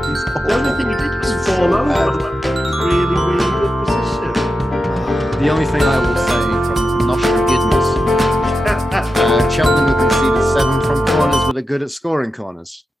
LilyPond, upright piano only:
<<
  \new Staff \with { instrumentName = "Upright piano" } { \time 4/4 \key f \major \tempo 4 = 125 <c' f' g' a'>8. r16 <c' f' g' a'>8 r16 <c' f' g' a'>8 r16 <c' f' g' a'>8 r16 <c' f' g' c''>8 r16 | <c' e' g' bes'>8. r16 <c' e' g' c''>8 r16 <c' e' g' a'>8 r16 <c' e' g' bes'>8 r16 <c' e' g' a'>8 r16 | <a bes d' g'>8. r16 <bes d' g' a'>8 r16 <bes d' g' bes'>8 r16 <bes d' g' a'>8 r16 <bes d' g' a'>8 r16 | <a c' f' a'>8 r16 <a c' f' c''>8 r16 <a c' f' a'>4~ <a c' f' a'>16 r16 <a c' f' a'>16 <a c' f' a'>8 r16 |
<a c' f' g'>8 r16 <a c' f' a'>8 r16 <a c' f' a'>4~ <a c' f' a'>16 r16 <a c' f' a'>16 <a c' f' a'>8 r16 | <a c' f' a'>8 r16 <a c' f' a'>8 r16 <a c' f' g'>4~ <a c' f' g'>16 r16 <a c' f' a'>16 <a c' f' c''>8 r16 | }
  \new Staff \with { instrumentName = "Upright piano" } { \clef bass \time 4/4 \key f \major r1 | c4. r2 r8 | bes,4. r2 r8 | r1 |
r1 | r1 | }
>>